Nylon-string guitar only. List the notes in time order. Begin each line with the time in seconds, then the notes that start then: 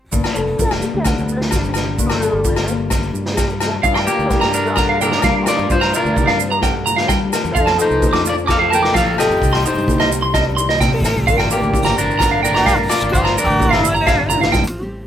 0.11 G2 A#3
0.36 A4
0.59 G3 F4
0.83 A#3
1.05 D3
1.52 G3
1.98 G2 A#3
2.22 A4
2.45 G3 F4
2.68 A#3
2.91 muted nylon-string guitar stroke
3.37 G3
3.84 G2 F4
4.08 F4
4.30 G3
4.77 D3
5.01 F4
5.23 G3
5.48 A#4
5.71 G2 F4
5.94 F4
6.17 G3
6.62 D3
6.87 F4
7.09 G3
7.34 A#4
7.56 F3 A4
7.79 A4
8.02 C4
8.48 C3
8.73 A4
8.94 C4
9.19 A4
9.41 C3 D#4
9.66 G4
9.87 G3
10.34 G2
10.58 D#4
10.80 A#2
11.04 muted nylon-string guitar stroke
11.26 G2 F4
11.51 F4
11.74 muted nylon-string guitar stroke
12.20 D3
12.54 F4
12.91 A#4
13.13 G2 F4
13.37 muted nylon-string guitar stroke
13.60 G3
14.07 D3
14.31 F4
14.53 muted nylon-string guitar stroke